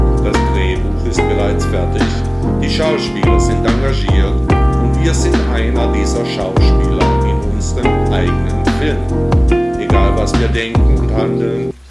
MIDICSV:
0, 0, Header, 1, 6, 480
1, 0, Start_track
1, 0, Key_signature, -3, "minor"
1, 0, Tempo, 833333
1, 669, Time_signature, 4, 2, 24, 8
1, 6745, End_track
2, 0, Start_track
2, 0, Title_t, "Hollow-body jazz guitar"
2, 0, Program_c, 0, 26
2, 202, Note_on_c, 0, 70, 72
2, 412, Note_off_c, 0, 70, 0
2, 683, Note_on_c, 0, 68, 95
2, 926, Note_off_c, 0, 68, 0
2, 926, Note_on_c, 0, 67, 72
2, 1644, Note_off_c, 0, 67, 0
2, 1644, Note_on_c, 0, 65, 81
2, 1853, Note_off_c, 0, 65, 0
2, 1884, Note_on_c, 0, 65, 72
2, 2573, Note_off_c, 0, 65, 0
2, 2604, Note_on_c, 0, 67, 95
2, 3671, Note_off_c, 0, 67, 0
2, 4041, Note_on_c, 0, 70, 76
2, 4252, Note_off_c, 0, 70, 0
2, 4523, Note_on_c, 0, 68, 90
2, 4763, Note_off_c, 0, 68, 0
2, 4763, Note_on_c, 0, 67, 67
2, 5453, Note_off_c, 0, 67, 0
2, 5480, Note_on_c, 0, 65, 78
2, 5692, Note_off_c, 0, 65, 0
2, 5723, Note_on_c, 0, 65, 67
2, 6413, Note_off_c, 0, 65, 0
2, 6441, Note_on_c, 0, 67, 85
2, 6745, Note_off_c, 0, 67, 0
2, 6745, End_track
3, 0, Start_track
3, 0, Title_t, "Felt piano"
3, 0, Program_c, 1, 0
3, 0, Control_c, 1, 64, 127
3, 0, Note_on_c, 1, 48, 87
3, 0, Note_on_c, 1, 53, 82
3, 0, Note_on_c, 1, 58, 78
3, 0, Note_on_c, 1, 63, 74
3, 0, Note_on_c, 1, 65, 71
3, 0, Note_on_c, 1, 67, 90
3, 0, Note_on_c, 1, 70, 98
3, 432, Note_off_c, 1, 48, 0
3, 436, Note_off_c, 1, 53, 0
3, 440, Note_off_c, 1, 58, 0
3, 443, Note_off_c, 1, 63, 0
3, 446, Note_off_c, 1, 67, 0
3, 663, Note_on_c, 1, 48, 95
3, 669, Note_on_c, 1, 53, 81
3, 676, Note_on_c, 1, 58, 80
3, 677, Control_c, 1, 64, 0
3, 680, Note_off_c, 1, 70, 0
3, 681, Note_off_c, 1, 65, 0
3, 683, Note_on_c, 1, 63, 77
3, 690, Note_on_c, 1, 79, 98
3, 767, Control_c, 1, 64, 127
3, 1151, Note_off_c, 1, 48, 0
3, 1155, Note_off_c, 1, 53, 0
3, 1158, Note_off_c, 1, 58, 0
3, 1162, Note_off_c, 1, 63, 0
3, 1165, Note_off_c, 1, 79, 0
3, 1392, Note_on_c, 1, 48, 73
3, 1398, Note_on_c, 1, 53, 59
3, 1405, Note_on_c, 1, 58, 70
3, 1413, Note_on_c, 1, 63, 61
3, 1420, Note_on_c, 1, 56, 81
3, 1726, Note_off_c, 1, 48, 0
3, 1729, Note_off_c, 1, 53, 0
3, 1732, Note_off_c, 1, 58, 0
3, 1736, Note_off_c, 1, 63, 0
3, 1740, Note_off_c, 1, 56, 0
3, 1865, Note_on_c, 1, 48, 78
3, 1873, Note_on_c, 1, 53, 63
3, 1879, Note_on_c, 1, 58, 66
3, 1886, Note_on_c, 1, 63, 66
3, 1894, Note_on_c, 1, 65, 73
3, 2107, Note_off_c, 1, 48, 0
3, 2111, Note_off_c, 1, 53, 0
3, 2114, Note_off_c, 1, 58, 0
3, 2116, Control_c, 1, 64, 0
3, 2118, Note_off_c, 1, 63, 0
3, 2121, Note_off_c, 1, 65, 0
3, 2228, Control_c, 1, 64, 127
3, 2343, Note_on_c, 1, 53, 66
3, 2349, Note_on_c, 1, 58, 62
3, 2357, Note_on_c, 1, 59, 57
3, 2364, Note_on_c, 1, 63, 60
3, 2370, Note_on_c, 1, 67, 71
3, 2519, Note_off_c, 1, 53, 0
3, 2522, Note_off_c, 1, 58, 0
3, 2526, Note_off_c, 1, 59, 0
3, 2529, Note_off_c, 1, 63, 0
3, 2532, Note_off_c, 1, 67, 0
3, 2580, Note_on_c, 1, 48, 101
3, 2588, Note_on_c, 1, 53, 82
3, 2595, Note_on_c, 1, 58, 90
3, 2597, Control_c, 1, 64, 0
3, 2601, Note_on_c, 1, 63, 80
3, 2608, Note_on_c, 1, 67, 106
3, 2704, Control_c, 1, 64, 127
3, 2827, Note_off_c, 1, 48, 0
3, 2831, Note_off_c, 1, 53, 0
3, 2835, Note_off_c, 1, 58, 0
3, 2838, Note_off_c, 1, 63, 0
3, 2841, Note_off_c, 1, 67, 0
3, 2968, Note_on_c, 1, 48, 64
3, 2974, Note_on_c, 1, 53, 65
3, 2981, Note_on_c, 1, 58, 58
3, 2987, Note_on_c, 1, 63, 63
3, 2994, Note_on_c, 1, 67, 76
3, 3209, Note_off_c, 1, 48, 0
3, 3212, Note_off_c, 1, 53, 0
3, 3216, Note_off_c, 1, 58, 0
3, 3219, Note_off_c, 1, 63, 0
3, 3222, Note_off_c, 1, 67, 0
3, 3306, Note_on_c, 1, 48, 83
3, 3314, Note_on_c, 1, 53, 80
3, 3320, Note_on_c, 1, 58, 82
3, 3326, Note_on_c, 1, 63, 83
3, 3333, Note_on_c, 1, 67, 101
3, 3643, Note_off_c, 1, 48, 0
3, 3646, Note_off_c, 1, 53, 0
3, 3650, Note_off_c, 1, 58, 0
3, 3653, Note_off_c, 1, 63, 0
3, 3656, Note_off_c, 1, 67, 0
3, 3786, Note_on_c, 1, 48, 89
3, 3793, Note_on_c, 1, 53, 82
3, 3799, Note_on_c, 1, 58, 81
3, 3806, Note_on_c, 1, 63, 83
3, 3812, Note_on_c, 1, 67, 103
3, 4273, Note_off_c, 1, 48, 0
3, 4276, Note_off_c, 1, 53, 0
3, 4279, Note_off_c, 1, 58, 0
3, 4283, Note_off_c, 1, 63, 0
3, 4286, Note_off_c, 1, 67, 0
3, 4506, Note_on_c, 1, 48, 94
3, 4513, Note_on_c, 1, 53, 78
3, 4517, Control_c, 1, 64, 0
3, 4520, Note_on_c, 1, 58, 80
3, 4526, Note_on_c, 1, 63, 84
3, 4533, Note_on_c, 1, 79, 99
3, 4601, Control_c, 1, 64, 127
3, 4993, Note_off_c, 1, 48, 0
3, 4997, Note_off_c, 1, 53, 0
3, 5000, Note_off_c, 1, 58, 0
3, 5003, Note_off_c, 1, 63, 0
3, 5006, Note_off_c, 1, 79, 0
3, 5237, Note_on_c, 1, 48, 70
3, 5244, Note_on_c, 1, 53, 65
3, 5250, Note_on_c, 1, 58, 64
3, 5257, Note_on_c, 1, 63, 70
3, 5264, Note_on_c, 1, 70, 83
3, 5568, Note_off_c, 1, 48, 0
3, 5572, Note_off_c, 1, 53, 0
3, 5575, Note_off_c, 1, 58, 0
3, 5578, Note_off_c, 1, 63, 0
3, 5582, Note_off_c, 1, 70, 0
3, 5697, Note_on_c, 1, 48, 68
3, 5704, Note_on_c, 1, 53, 63
3, 5710, Note_on_c, 1, 58, 66
3, 5717, Note_on_c, 1, 63, 65
3, 5725, Note_on_c, 1, 67, 82
3, 5943, Note_off_c, 1, 48, 0
3, 5947, Note_off_c, 1, 53, 0
3, 5950, Note_off_c, 1, 58, 0
3, 5953, Note_off_c, 1, 63, 0
3, 5956, Control_c, 1, 64, 0
3, 5957, Note_off_c, 1, 67, 0
3, 6042, Control_c, 1, 64, 127
3, 6184, Note_on_c, 1, 48, 64
3, 6191, Note_on_c, 1, 53, 58
3, 6197, Note_on_c, 1, 58, 58
3, 6204, Note_on_c, 1, 63, 57
3, 6210, Note_on_c, 1, 67, 73
3, 6360, Note_off_c, 1, 48, 0
3, 6363, Note_off_c, 1, 53, 0
3, 6366, Note_off_c, 1, 58, 0
3, 6369, Note_off_c, 1, 63, 0
3, 6373, Note_off_c, 1, 67, 0
3, 6426, Note_on_c, 1, 48, 89
3, 6432, Note_on_c, 1, 53, 78
3, 6437, Control_c, 1, 64, 0
3, 6438, Note_on_c, 1, 58, 81
3, 6445, Note_on_c, 1, 63, 78
3, 6452, Note_on_c, 1, 67, 87
3, 6545, Control_c, 1, 64, 127
3, 6670, Note_off_c, 1, 48, 0
3, 6673, Note_off_c, 1, 53, 0
3, 6676, Note_off_c, 1, 58, 0
3, 6680, Note_off_c, 1, 63, 0
3, 6683, Note_off_c, 1, 67, 0
3, 6745, End_track
4, 0, Start_track
4, 0, Title_t, "Fingered electric bass"
4, 0, Program_c, 2, 33
4, 0, Note_on_c, 2, 34, 89
4, 151, Note_off_c, 2, 34, 0
4, 194, Note_on_c, 2, 36, 83
4, 396, Note_off_c, 2, 36, 0
4, 434, Note_on_c, 2, 28, 94
4, 636, Note_off_c, 2, 28, 0
4, 674, Note_on_c, 2, 29, 102
4, 1608, Note_off_c, 2, 29, 0
4, 1864, Note_on_c, 2, 29, 87
4, 2071, Note_off_c, 2, 29, 0
4, 2114, Note_on_c, 2, 31, 95
4, 2317, Note_off_c, 2, 31, 0
4, 2355, Note_on_c, 2, 35, 84
4, 2557, Note_off_c, 2, 35, 0
4, 2593, Note_on_c, 2, 36, 99
4, 3528, Note_off_c, 2, 36, 0
4, 3784, Note_on_c, 2, 34, 90
4, 3991, Note_off_c, 2, 34, 0
4, 4035, Note_on_c, 2, 36, 85
4, 4237, Note_off_c, 2, 36, 0
4, 4274, Note_on_c, 2, 28, 77
4, 4477, Note_off_c, 2, 28, 0
4, 4515, Note_on_c, 2, 29, 97
4, 5449, Note_off_c, 2, 29, 0
4, 5704, Note_on_c, 2, 29, 91
4, 5911, Note_off_c, 2, 29, 0
4, 5954, Note_on_c, 2, 36, 92
4, 6069, Note_off_c, 2, 36, 0
4, 6194, Note_on_c, 2, 34, 77
4, 6309, Note_off_c, 2, 34, 0
4, 6330, Note_on_c, 2, 35, 74
4, 6416, Note_off_c, 2, 35, 0
4, 6745, End_track
5, 0, Start_track
5, 0, Title_t, "Muted fingered electric bass strokes"
5, 1770, Note_on_c, 9, 29, 46
5, 1828, Note_off_c, 9, 29, 0
5, 3691, Note_on_c, 9, 29, 46
5, 3749, Note_off_c, 9, 29, 0
5, 5612, Note_on_c, 9, 29, 45
5, 5670, Note_off_c, 9, 29, 0
5, 6745, End_track
6, 0, Start_track
6, 0, Title_t, "Drums"
6, 100, Note_on_c, 9, 82, 51
6, 157, Note_off_c, 9, 82, 0
6, 197, Note_on_c, 9, 38, 110
6, 204, Note_on_c, 9, 42, 67
6, 204, Note_on_c, 9, 82, 69
6, 254, Note_off_c, 9, 38, 0
6, 262, Note_off_c, 9, 42, 0
6, 262, Note_off_c, 9, 82, 0
6, 314, Note_on_c, 9, 82, 43
6, 371, Note_off_c, 9, 82, 0
6, 435, Note_on_c, 9, 82, 41
6, 492, Note_off_c, 9, 82, 0
6, 672, Note_on_c, 9, 42, 59
6, 672, Note_on_c, 9, 82, 56
6, 730, Note_off_c, 9, 42, 0
6, 730, Note_off_c, 9, 82, 0
6, 803, Note_on_c, 9, 82, 46
6, 860, Note_off_c, 9, 82, 0
6, 923, Note_on_c, 9, 82, 53
6, 981, Note_off_c, 9, 82, 0
6, 1143, Note_on_c, 9, 42, 64
6, 1143, Note_on_c, 9, 82, 64
6, 1155, Note_on_c, 9, 38, 98
6, 1201, Note_off_c, 9, 42, 0
6, 1201, Note_off_c, 9, 82, 0
6, 1213, Note_off_c, 9, 38, 0
6, 1292, Note_on_c, 9, 82, 47
6, 1350, Note_off_c, 9, 82, 0
6, 1395, Note_on_c, 9, 82, 43
6, 1453, Note_off_c, 9, 82, 0
6, 1625, Note_on_c, 9, 42, 60
6, 1625, Note_on_c, 9, 82, 61
6, 1683, Note_off_c, 9, 42, 0
6, 1683, Note_off_c, 9, 82, 0
6, 1769, Note_on_c, 9, 82, 42
6, 1827, Note_off_c, 9, 82, 0
6, 1861, Note_on_c, 9, 36, 95
6, 1864, Note_on_c, 9, 82, 46
6, 1919, Note_off_c, 9, 36, 0
6, 1922, Note_off_c, 9, 82, 0
6, 2021, Note_on_c, 9, 82, 49
6, 2079, Note_off_c, 9, 82, 0
6, 2119, Note_on_c, 9, 38, 108
6, 2126, Note_on_c, 9, 42, 66
6, 2126, Note_on_c, 9, 82, 66
6, 2176, Note_off_c, 9, 38, 0
6, 2184, Note_off_c, 9, 42, 0
6, 2184, Note_off_c, 9, 82, 0
6, 2236, Note_on_c, 9, 82, 43
6, 2293, Note_off_c, 9, 82, 0
6, 2353, Note_on_c, 9, 36, 79
6, 2356, Note_on_c, 9, 82, 36
6, 2410, Note_off_c, 9, 36, 0
6, 2414, Note_off_c, 9, 82, 0
6, 2591, Note_on_c, 9, 36, 94
6, 2592, Note_on_c, 9, 42, 58
6, 2592, Note_on_c, 9, 82, 59
6, 2648, Note_off_c, 9, 36, 0
6, 2649, Note_off_c, 9, 42, 0
6, 2649, Note_off_c, 9, 82, 0
6, 2723, Note_on_c, 9, 82, 47
6, 2780, Note_off_c, 9, 82, 0
6, 2843, Note_on_c, 9, 82, 54
6, 2901, Note_off_c, 9, 82, 0
6, 3063, Note_on_c, 9, 42, 61
6, 3063, Note_on_c, 9, 82, 65
6, 3075, Note_on_c, 9, 38, 99
6, 3121, Note_off_c, 9, 42, 0
6, 3121, Note_off_c, 9, 82, 0
6, 3133, Note_off_c, 9, 38, 0
6, 3211, Note_on_c, 9, 82, 49
6, 3269, Note_off_c, 9, 82, 0
6, 3315, Note_on_c, 9, 82, 45
6, 3372, Note_off_c, 9, 82, 0
6, 3544, Note_on_c, 9, 42, 62
6, 3544, Note_on_c, 9, 82, 61
6, 3602, Note_off_c, 9, 42, 0
6, 3602, Note_off_c, 9, 82, 0
6, 3688, Note_on_c, 9, 82, 40
6, 3745, Note_off_c, 9, 82, 0
6, 3781, Note_on_c, 9, 36, 90
6, 3784, Note_on_c, 9, 82, 43
6, 3839, Note_off_c, 9, 36, 0
6, 3842, Note_off_c, 9, 82, 0
6, 3939, Note_on_c, 9, 82, 51
6, 3997, Note_off_c, 9, 82, 0
6, 4036, Note_on_c, 9, 38, 108
6, 4043, Note_on_c, 9, 42, 66
6, 4043, Note_on_c, 9, 82, 69
6, 4094, Note_off_c, 9, 38, 0
6, 4101, Note_off_c, 9, 42, 0
6, 4101, Note_off_c, 9, 82, 0
6, 4153, Note_on_c, 9, 82, 42
6, 4211, Note_off_c, 9, 82, 0
6, 4274, Note_on_c, 9, 82, 38
6, 4332, Note_off_c, 9, 82, 0
6, 4510, Note_on_c, 9, 42, 57
6, 4510, Note_on_c, 9, 82, 56
6, 4568, Note_off_c, 9, 42, 0
6, 4568, Note_off_c, 9, 82, 0
6, 4642, Note_on_c, 9, 82, 45
6, 4699, Note_off_c, 9, 82, 0
6, 4762, Note_on_c, 9, 82, 50
6, 4820, Note_off_c, 9, 82, 0
6, 4892, Note_on_c, 9, 82, 56
6, 4950, Note_off_c, 9, 82, 0
6, 4982, Note_on_c, 9, 42, 64
6, 4982, Note_on_c, 9, 82, 62
6, 4994, Note_on_c, 9, 38, 113
6, 5040, Note_off_c, 9, 42, 0
6, 5040, Note_off_c, 9, 82, 0
6, 5052, Note_off_c, 9, 38, 0
6, 5130, Note_on_c, 9, 82, 44
6, 5188, Note_off_c, 9, 82, 0
6, 5233, Note_on_c, 9, 82, 45
6, 5291, Note_off_c, 9, 82, 0
6, 5366, Note_on_c, 9, 82, 42
6, 5370, Note_on_c, 9, 36, 95
6, 5424, Note_off_c, 9, 82, 0
6, 5428, Note_off_c, 9, 36, 0
6, 5462, Note_on_c, 9, 42, 64
6, 5462, Note_on_c, 9, 82, 61
6, 5520, Note_off_c, 9, 42, 0
6, 5520, Note_off_c, 9, 82, 0
6, 5607, Note_on_c, 9, 82, 40
6, 5664, Note_off_c, 9, 82, 0
6, 5701, Note_on_c, 9, 36, 91
6, 5703, Note_on_c, 9, 82, 46
6, 5758, Note_off_c, 9, 36, 0
6, 5760, Note_off_c, 9, 82, 0
6, 5859, Note_on_c, 9, 82, 53
6, 5916, Note_off_c, 9, 82, 0
6, 5956, Note_on_c, 9, 38, 108
6, 5963, Note_on_c, 9, 42, 67
6, 5963, Note_on_c, 9, 82, 72
6, 6013, Note_off_c, 9, 38, 0
6, 6021, Note_off_c, 9, 42, 0
6, 6021, Note_off_c, 9, 82, 0
6, 6073, Note_on_c, 9, 82, 45
6, 6130, Note_off_c, 9, 82, 0
6, 6191, Note_on_c, 9, 36, 87
6, 6194, Note_on_c, 9, 82, 40
6, 6249, Note_off_c, 9, 36, 0
6, 6251, Note_off_c, 9, 82, 0
6, 6316, Note_on_c, 9, 82, 41
6, 6374, Note_off_c, 9, 82, 0
6, 6745, End_track
0, 0, End_of_file